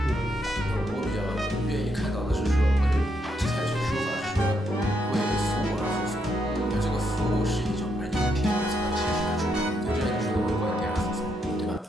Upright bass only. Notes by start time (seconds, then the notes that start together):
0.09 F#1
0.57 G1
0.87 muted upright bass stroke
1.04 G#1
1.51 A#1
1.98 B1
2.46 C#2
2.93 D#2
3.41 A#2
3.88 F#2
4.35 G2
4.83 G#2
5.30 G#1
5.77 A#1
6.24 B1
6.71 G#1
7.18 A#1
7.65 B1
8.13 C#2
8.46 muted upright bass stroke
8.60 D#2
9.07 E2
9.54 G#2
9.71 F#2
9.87 D#2
10.01 A#2
10.18 G#2
10.34 F#2
10.49 G#2
10.66 F#2
10.81 D#2
10.96 F#2
11.28 muted upright bass stroke
11.43 E2